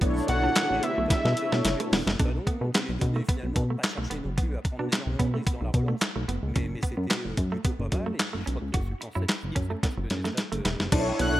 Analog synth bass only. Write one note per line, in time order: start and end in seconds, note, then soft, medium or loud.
0.01 0.21 B1 loud
0.29 0.49 B1 loud
0.70 0.80 A1 medium
0.98 1.07 B1 medium
1.25 1.34 B2 loud
1.52 1.62 B2 loud
1.65 1.76 F#1 loud
1.92 2.03 E1 medium
2.06 2.16 F#1 medium
2.19 2.40 B1 loud
2.61 2.71 B2 loud
2.89 2.98 B1 medium
3.01 3.21 B2 loud
3.43 3.53 B1 medium
3.56 3.76 B2 loud
3.98 4.07 B1 medium
4.11 4.21 E1 medium
4.25 4.39 F#1 medium
4.38 4.58 B1 loud
4.80 4.89 B2 medium
5.06 5.16 B1 loud
5.20 5.40 B2 medium
5.61 5.71 B1 loud
5.74 5.94 B2 loud
6.16 6.25 B1 medium
6.28 6.39 F#1 loud
6.43 6.52 C#2 medium
6.56 6.76 F#1 loud
6.97 7.07 F#2 loud
7.25 7.34 F#1 medium
7.38 7.58 F#2 medium
7.79 7.89 F#1 loud
7.92 8.12 F#2 loud
8.34 8.44 F#1 medium
8.47 8.58 B1 medium
8.62 8.71 C#2 medium
8.74 8.94 F#1 loud
9.16 9.25 F#2 loud
9.43 9.53 F#1 medium
9.56 9.76 F#2 loud
9.98 10.07 F#1 loud
10.11 10.31 F#2 loud
10.52 10.61 F#1 medium
10.65 10.76 E1 medium
10.79 10.89 F#1 medium
10.92 11.12 B1 loud
11.20 11.39 B1 loud